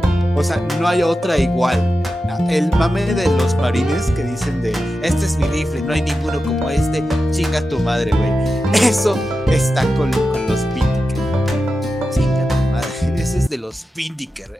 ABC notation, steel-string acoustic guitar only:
X:1
M:4/4
L:1/16
Q:"Swing 16ths" 1/4=89
K:Cmix
V:1 name="Steel-string acoustic guitar"
[F,CA]2 C2 F2 C2 F2 A2 F2 A2 | B,,2 B,2 D2 B,2 D2 B2 D2 _E,2 | [_E,B]2 B,2 _E2 B,2 E2 B2 E2 B2 | [C,G]2 C2 E2 C2 E2 G2 D E G2 |
[C,G]2 C2 E2 C2 E2 G2 E2 G2 |]